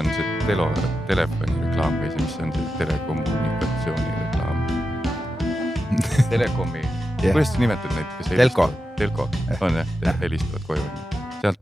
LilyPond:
<<
  \new Staff \with { instrumentName = "Trombone" } { \time 4/4 \key a \minor \tempo 4 = 84 e'8 d'4 r8 e'4 c'4 | c'8 a4. g'4 d'8 e'8 | a8 c'4 b8 a8 g4 b8 | c'4 r2 g8 b8 | }
  \new Staff \with { instrumentName = "Trombone section" } { \clef bass \time 4/4 \key a \minor <c e a>4. r8 <e g b>4. r8 | <e a c'>4. r8 <g b e'>4. r8 | r1 | r1 | }
  \new Staff \with { instrumentName = "Tonewheel organ" } { \clef bass \time 4/4 \key a \minor r16 <a, e>16 <a c' e'>16 <a, e>16 r16 <a, e>16 <a c' e'>16 <a, e>16 r16 <e, b,>16 <g b e'>16 r8 <e, b,>16 <g b e'>16 <e, b,>16 | r16 <a, e>16 <a c' e'>16 <a, e>16 r16 <a, e>16 <a c' e'>16 <a, e>16 r16 <e, b,>16 <g b e'>16 <e, b,>16 r16 <e, b,>16 <g b e'>16 <b e'>16 | r1 | r1 | }
  \new Staff \with { instrumentName = "Fingered electric bass" } { \clef bass \time 4/4 \key a \minor r8 a,,8 b,,16 r16 a,,8 e,,8 g,,16 r4 r16 | r8 a,,8 b,,16 r16 a,,8 e,,8 g,,16 r4 r16 | r8 a,,8 b,,16 r16 a,,8 e,,8 g,,16 r4 r16 | r8 a,,8 b,,16 r16 a,,8 e,,8 g,,16 r4 r16 | }
  \new DrumStaff \with { instrumentName = "Drums" } \drummode { \time 4/4 <hhp bd>8 <hh bd>8 <bd sn>8 <hh bd>8 bd8 <hh bd>8 <bd sn>8 <hho bd>8 | <hhp bd>8 <hh bd>8 <bd sn>8 <hh bd>8 bd8 <hh bd>8 <bd sn>8 <hho bd>8 | <hh bd>8 <hh bd>16 hh16 <hh bd ss>16 hh16 <hho bd>16 hh16 <hh bd>8 <hho bd>8 <hh bd ss>16 hh16 <hh bd>16 hh16 | <hh bd>8 <hh bd>16 hh16 <hh bd ss>16 hh16 <hho bd>16 hh16 <hh bd>8 <hho bd>8 <hh bd ss>16 hh16 <hh bd>16 hh16 | }
>>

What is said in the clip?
on see telo, telefonireklaam või see, mis on see telekommunikatsioonireklaam, telekomi Jah. yeah., kuidas sa nimetad neid, kes Telko. helistavad, telko Jah. on jah Jah., helistavad koju onju. sealt